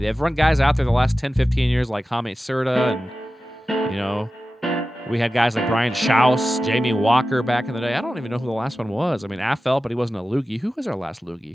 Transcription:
0.00 0.39 A1 medium
0.42 0.86 B1 loud
0.89 1.15 A1 medium
1.36 1.79 B1 medium
2.75 2.90 A3 medium
2.75 2.91 C4 medium
2.75 2.91 E4 medium
2.75 2.91 A4 medium
3.69 3.84 A3 medium
3.69 3.84 C4 medium
3.69 3.84 E4 loud
3.69 3.84 A4 loud
4.63 4.78 F3 medium
4.63 4.78 B3 medium
4.63 4.78 D4 medium
4.63 4.78 F4 medium
5.38 muted clean electric guitar stroke soft
5.56 5.71 F3 medium
5.56 5.72 B3 medium
5.56 5.72 D4 medium
5.56 5.72 F4 medium
6.02 9.52 A3 medium
6.02 9.54 C4 medium
6.02 9.55 E4 medium
6.07 9.57 A4 medium

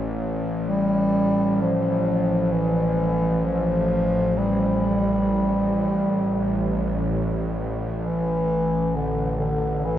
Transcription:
0.00 9.98 A1 medium
0.67 1.63 G3 loud
1.61 2.54 F3 medium
2.52 3.45 E3 loud
3.45 4.38 F3 medium
4.37 7.13 G3 medium
8.04 8.96 E3 loud
8.95 9.39 D3 medium
9.39 9.87 D3 medium
9.85 9.98 E3 loud

